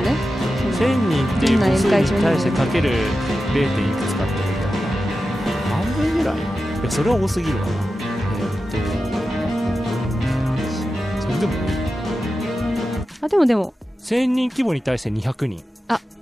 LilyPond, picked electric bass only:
\new Staff \with { instrumentName = "Picked electric bass" } { \clef bass \time 4/4 \key g \minor \tempo 4 = 165 c,8 c,8 c,8 bes,8 g,4 e,8 f,,8 | f,,8 f,,8 a,,8 f,,8 a,,4 c,8 f,,8 | c,8 c,8 c,8 bes,8 g,4 g,8 g,,8 | g,,8 g,,8 bes,,8 g,,8 bes,,4 d,8 g,,8 |
g,,8 ees,4 g,,8 ees,4 d,8 g,,8 | r8 g,,8 g,,8 r8 bes,,8 g,,8 g,,8 r8 | ees,8 bes,4 ees,8 bes,4 bes,8 ees,8 | c,4 ees,4 g,4 bes,8 ees,8 |
ees,8 bes,4 ees,8 bes,4 bes,8 ees,8 | }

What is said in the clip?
ね そうねその1000人っていう母数に対してかける 0. 点いくつかってことだよね。半分ぐらい？いや、それは多すぎるわな。えーっと、まあ、5分の1。それでも多い。あでもでも1000人規模に対して200人。